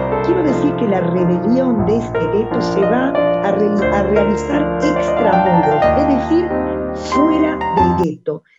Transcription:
grand piano
Already playing: C2 C5
0.12 A4
0.48 F3 D#4 F4
1.17 F3 D#4 F4
1.79 A#1
2.15 A#4
2.51 F3 D4 F4
2.82 D#5
3.15 F3 D4 F4 D5
3.78 D2 C5
4.16 A#4
4.52 F3 D4 F4
4.82 C5
4.96 D5
5.08 D#5
5.17 F3 D4 F4 F5
5.24 A5
5.33 G5
5.39 A5
5.46 A#5
5.54 A5
5.63 G5
5.71 F5
5.82 D#2 D#5
6.50 G3 C4 D#4
7.12 G3 C4 D#4 C6
7.61 A#5
7.77 F2 A5

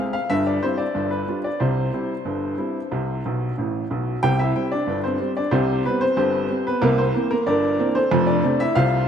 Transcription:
upright piano
Already playing: G#3 C4 G#4
0.13 F5
0.30 G1 G2 E5
0.47 D5
0.63 G3 C4 E4 C5
0.78 D5
0.95 G1 G2
1.11 B4
1.28 G3 D4 F4
1.44 D5
1.60 C2 C3 C5
1.93 G3 C4 E4
2.25 G1 G2
2.58 G3 C4 E4
2.92 C2 C3
3.25 B1 B2
3.58 A1 A2
3.90 B1 B2
4.23 C2 C3 G4 G5
4.39 E4 E5
4.55 G3 C4
4.72 D4 D5
4.87 G1 G2
5.04 C4 C5
5.20 G3 C4
5.37 D4 D5
5.51 C2 C3 C4 G4 C5
5.86 G3 B3 C4 B4
6.01 C4 C5
6.17 G1 G2 C4 G4 C5
6.50 G3 C4
6.67 B3 B4
6.81 C2 C3 A#3 A#4
6.98 C4 C5
7.15 E3 A#3 C4
7.31 A#3 A#4
7.47 G1 G2 D4 A#4 D5
7.79 E3 A#3 C4
7.95 C4 A4 C5
8.11 F1 F2
8.27 D4 D5
8.43 C3 A3 C4
8.60 E4 E5
8.75 C2 C3 F4 C5 F5

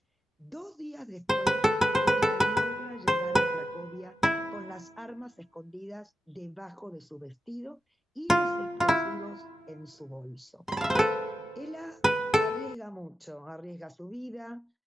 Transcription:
koto
Already playing: A4
1.29 C5
1.47 B4
1.64 A4
1.81 B4
1.95 C5
2.07 B4
2.22 A4
2.40 B4
2.57 B4
3.08 C5
3.35 B4
4.23 E4
8.30 F4
8.80 F4
8.88 E4
10.68 B5 C6
10.77 F5 A5
10.84 E5
10.90 C5
10.95 A4 B4
12.04 B4
12.34 A4

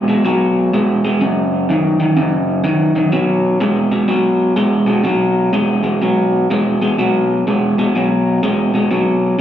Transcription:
clean electric guitar
0.08 B2 G#3
0.25 B2 F#3
0.73 B2 G#3
1.04 B2 G#3
1.21 F#2 C#3
1.69 F#2 D#3
2.00 F#2 D#3
2.17 F#2 C#3
2.64 F#2 D#3
2.95 F#2 D#3
3.12 B2 F#3
3.60 B2 G#3
3.92 B2 G#3
4.08 B2 F#3
4.56 B2 G#3
4.86 B2 G#3
5.04 B2 F#3
5.53 B2 G#3
5.83 B2 G#3
6.02 B2 F#3
6.50 B2 G#3
6.82 B2 G#3
6.98 B2 F#3
7.47 B2 G#3
7.78 B2 G#3
7.95 B2 F#3
8.43 B2 G#3
8.74 B2 G#3
8.91 B2 F#3

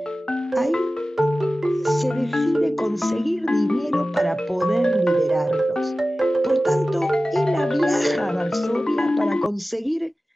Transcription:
balafon
Already playing: C5 D5
0.06 A4
0.28 C4
0.52 C5
0.74 F4 A4
0.97 A#4
1.18 D3 A4
1.40 G4 A4
1.63 F4 G4
1.85 D3 A4
2.11 A#3
2.33 D4 A4
2.55 A4
2.79 F4
3.02 A3 E4
3.48 D4 F4
3.70 G4
3.93 F3
4.16 C5 D5
4.39 A#4
4.61 F3 C5
4.69 C5
4.77 C5
4.84 C5 D5
4.93 C5
4.99 C5
5.07 F4 C5
5.14 C5
5.29 C5
5.47 C5
5.53 A4
5.59 C5
5.76 C4 G4
5.99 D5
6.19 F4 A4 C5
6.35 C5
6.44 A#4
6.50 C5
6.65 D3 A4
6.88 G4
7.02 G5
7.09 A4 F5
7.25 E5
7.36 D3 F5
7.47 E5
7.57 G4 D5
7.71 C5
7.79 D4 F4 D5
7.94 C5
8.03 A4 D5
8.18 C5
8.29 A#4
8.40 C5
8.52 A3 A#4
8.63 A4
8.75 G4
8.87 F4
8.98 D4 E4
9.09 D4
9.21 E4
9.32 F4

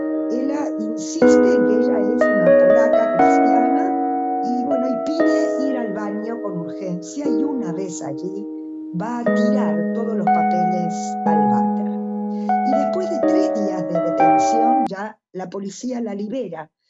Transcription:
handbells
Already playing: D#4 G4 A#4 D#5
1.22 B3 D#4 G#4 B4
2.21 D#5
2.47 C#5
2.70 D#5
2.93 E5
3.19 C#4 E4 A#4 F#5
4.71 E5
5.19 D#4 G#4 B4 D#5
7.25 D#4 G4 A#4
9.26 G#3 G#4 B4 D#5
10.27 F#5
11.26 G#3 G#4 B4 G#5
12.49 F#5
12.73 E5
13.23 D#4 G4 C#5 D#5
13.95 E5
14.20 D#4 G4 C#5 G5

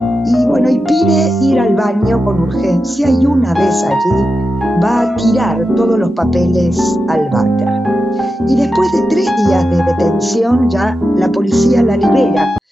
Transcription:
grand piano
Already playing: A#1 F5
0.34 D#5
0.49 F3 G3 D4 D#4
0.86 F5
1.01 G2 G3
1.51 G3 A#3 F4
2.02 C2
2.53 A#3 C4 C#4 E4
3.04 F2
3.55 G#3 D#4 F4 G#5
3.91 A#5
4.10 C2
4.61 G#3 D#4 F4 G#5
4.97 E5
5.16 A1
5.68 G3 A3 B3 C#4 F#4
6.21 E1 E2
6.75 G3 A3 B3 C#4 F#4 A5
7.13 G5
7.31 G#2 C4
7.67 G5
7.85 G#3 A#3 C4 G4 G#5
8.19 G5
8.39 D#2 G3
8.72 A#5
8.92 G#3 A#3 C4 G4
9.27 G#5
9.45 F2
9.79 G#5
9.97 G3 G#3 D#4 F4
10.50 E2
11.01 G#3 A#3 D4 E4
11.51 D#2 G3
12.03 G3 D4 D#4 F4 G5
12.36 G#5

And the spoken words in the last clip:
y bueno, y pide ir al baño con urgencia y una vez allí va a tirar todos los papeles al váter. Y después de tres días de detención, ya la policía la libera